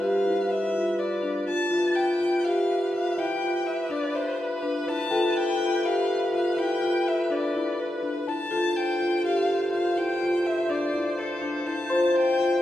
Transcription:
Already playing: F3 G3 B4
0.01 G4 F5
0.25 E4
0.51 E5
0.73 F4
0.99 D5
1.22 D4
1.47 F4 A5
1.71 F3 A3 F4 G4 B4
1.95 G5
2.20 F4
2.44 G4 F5
2.93 F4 F5
3.18 E4 E5 G5
3.41 F4
3.67 E5
3.90 D4 D5
4.14 C5 E5
4.40 B4
4.62 D4
4.87 E4 A5
5.11 F4 A4 G5
5.37 G5
5.60 F4
5.84 G4 F5
6.32 F4 F5
6.57 E4 G5
6.81 F4
7.08 E5
7.30 D4 D5
7.54 E4
7.80 B4
8.03 D4
8.27 E4 A5
8.51 G2 F3 D4 F4 A4 C5
8.76 G5
8.99 F4
9.23 G4 F5
9.72 F4 F5
9.96 E4 G5
10.21 F4
10.46 E5
10.69 D4 D5
10.94 E4
11.03 E5
11.19 A4
11.41 D4
11.65 E4 A5
11.90 F4 C5 C6
12.16 G5
12.39 F4

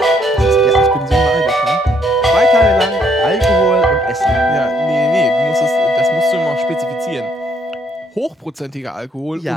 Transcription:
0.00 B4 D5 E5 G5 B5, bombo rim
0.18 A4 B4 D5 B5
0.22 D5
0.36 G4 B4 D5 G5 B5, bombo low
0.73 B4 D5 G5 B5, bombo rim, bombo low
0.91 B4 D5 B5
1.10 B4 D#5 F#5, bombo low
1.46 B4 D5 D#5 F#5, bombo rim
1.66 D5 D#5 F#5
1.84 B4 D#5 F#5, bombo low
2.02 B4 D#5
2.21 B4 D#5 E5 F#5, bombo rim, bombo low
2.41 D#5 F#5
2.60 E4 G4 B4 E5 G5, bombo low
2.79 A4 D5
2.91 B4 E5
2.99 E4 A4 B4 D5 E5 G5, bombo rim, bombo low
3.19 E4 B4 G5
3.39 E4 B4 E5 G5, bombo low
3.81 E4 B4 E5 G5, bombo rim, bombo low
4.03 E4 B4 G5
4.20 G4
4.25 B3 E4 E5, bombo low
4.32 B4 G5

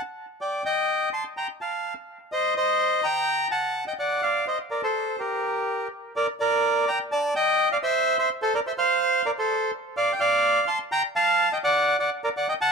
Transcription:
0.41 D5 G5
0.65 D#5 G5
1.13 A5 C6
1.37 G5 A#5
1.61 F5 A5
2.32 C5 D#5
2.57 C5 D#5
3.03 G5 A#5
3.51 F#5 A5
3.88 D#5 G5
3.99 D5 F#5
4.22 D5 F5
4.48 C5 D#5
4.70 A#4 D5
4.83 A4 C5
5.19 G4 A#4
6.16 A#4 D5
6.40 A#4 D5
6.88 G5 A#5
7.12 D5 A5
7.36 D#5 G5
7.72 D5 F5
7.83 C5 E5
8.19 C5 E5
8.42 A4 C5
8.55 A#4 D5
8.67 C5 E5
8.78 C5 F5
9.26 A#4 D5
9.39 A4 C5
9.97 D5 F5
10.13 G5
10.20 D5 F5
10.67 A5 C6
10.92 G5 A#5
11.16 F5 A5
11.53 D#5 G5
11.64 D5 F#5
11.99 D5 F#5
12.24 A#4 D5
12.37 D5 F#5
12.49 D#5 G5
12.61 F#5 A5

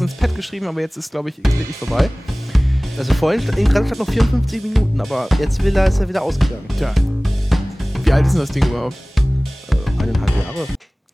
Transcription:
0.07 open hi-hat
0.21 D2
1.45 A#1, kick, crash
1.73 open hi-hat
1.87 A1
1.99 kick, snare, clap, closed hi-hat
2.28 A#1, open hi-hat
2.55 C2, kick, closed hi-hat
2.83 A#1, open hi-hat
3.10 A#2, kick, snare, clap, closed hi-hat
3.37 A1, open hi-hat
3.52 G#1
3.66 A1, kick, closed hi-hat
3.94 open hi-hat
4.08 A1
4.20 C2, kick, snare, clap, closed hi-hat
4.48 open hi-hat
4.76 A1, kick, closed hi-hat
5.04 open hi-hat
5.31 kick, snare, clap, closed hi-hat
5.46 G1
5.59 F1, open hi-hat
5.75 F#1
5.86 G1, kick, closed hi-hat
6.15 open hi-hat
6.29 F1
6.41 kick, snare, clap, closed hi-hat
6.70 G1, open hi-hat
6.96 A1, kick, closed hi-hat
7.25 G1, open hi-hat
7.52 G2, kick, snare, clap, closed hi-hat
7.79 G1, open hi-hat
7.95 B1
8.07 C2, kick, closed hi-hat
8.35 open hi-hat
8.49 C2
8.62 D2, kick, snare, clap, closed hi-hat
8.91 open hi-hat
9.17 C2, kick, closed hi-hat
9.45 open hi-hat
9.72 kick, high tom
9.86 A#1, mid tom
9.99 G#1, mid tom
10.15 A1, floor tom
10.27 A#1, kick, crash
10.56 open hi-hat
10.69 A1

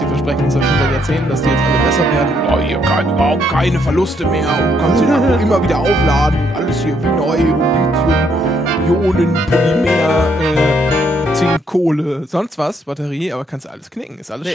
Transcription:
Already playing: D3 F3 G#3 C4
0.02 D2 D3 G#3 C4 F4
0.28 F3 G#3 C4 D4
0.38 C2 D3 G#3 C4 F4
0.60 F3 G3 B3 D4 F4 G4 B4 D5 G5
0.73 G1 G2 F3 B3 D4
1.08 B1 G2 F3 B3 D4
1.31 D#3 A#3 C4 D4 G4
1.43 C2 C3 D#3 G3 A#3 C4 D4 D#4 C5 D5 A#5
1.65 D3 G3 A#3 D#4
1.77 D2 C3 D#3 G3 A#3 C4 D4 F4 G4
1.99 A#3 D4 D#4 F4
2.12 D#2 C3 D#3 A#3 D4
2.34 G3 A#3 D4 D#4
2.48 D2 C3 D#3 A#3 D4
2.69 F3 G3 A#3 C#4
2.83 G2 F3 A#3 C#4 G4 C#5 F5 A#5
3.04 G3 A#3 C#4 D#4
3.18 F2 G2 F3 G3 A#3 C#4 F4 G4
3.40 E4 C5 C#5 C#6
3.52 C2 C3 E3 A#3 C#4
3.87 E2 C3 E3 A#3 C#4
4.22 F2 D#3 F3 G3 G#3 C4 D#4 F4 G4
4.34 D#2
4.44 C2 G3 G#3 C4 D#4 F4 G#4 D#5 G5
4.56 D#2 F3 G#3 C4 D#4 F4 G4 G#4
4.79 G#3 C4 D#4 F4
4.92 G2 F3 G#3 D#4 G4
5.14 G3 G#3 C4 D#4 F4 G4
5.27 F2 F3 G#3 D#4 G4
5.49 D3 F3 G#3 C4
5.63 A#1 A#2 G#3 D4 G4
5.84 F3 G#3 C4 D4 G#4 C5 G5
5.97 C2 A#2 G#3 D4 G4
6.33 G#1 A#2 G#3 D4 G4
6.55 G#3 C4 D4 F4 G4, muted upright bass stroke
6.68 A#1 A#2 G#3 D4 G4
7.03 D#2 D#3 G3 A#3 C4 D#4 F4 G4
7.24 G3 A#3 C4 D#4
7.36 D2 D#3 G3 A#3 C4 D4 F4
7.40 G4
7.58 A#3 C4 D#4 F4
7.73 C2 D#3 A#3 C4 G4
7.92 G3 A#3 C4 D#4
8.08 D#2 D#3 A#3 C4 D#4 G4 A#4 C5 G5
8.28 F3 A3 C4 E4
8.43 D2 D3 F3 A3 C4 D4 E4 F4
8.64 A3 C4 E4 F4 C5 D5 F5
8.77 E2 D3 F3 C4
8.81 E4
9.12 G2 F3 A#3 B3 D#4 F4 A#4
9.35 F4 B4 D#5 F5
9.47 G2 B2 F3 B3 D#4
9.51 F3 D#4 A#4 B4
9.70 muted upright bass stroke
9.83 G2 D#4 C5
9.87 A#3 G4
10.06 G3 A#3 C4 D4 D#4 G4 A#4
10.17 D#2
10.41 D#4 C5 D5 A#5
10.53 C2 A#3 G4 C5
10.57 D#4
10.88 D2 G3 D4 D#4 A#4 C5 D5 F5
11.23 A#1 F3 A#3 C#4 G4
11.46 F4 A#4 C#5 G#5

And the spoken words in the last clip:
Die versprechen uns ja schon seit Jahrzehnten, dass die jetzt alle besser werden und oh, hier ke überhaupt keine Verluste mehr und du kannst den Akku immer wieder aufladen und alles hier wie neu und Lithium, Ionen, Polymer, äh, Zink, Kohle, sonst was, Batterie, aber kannst alles knicken, ist alles Nee.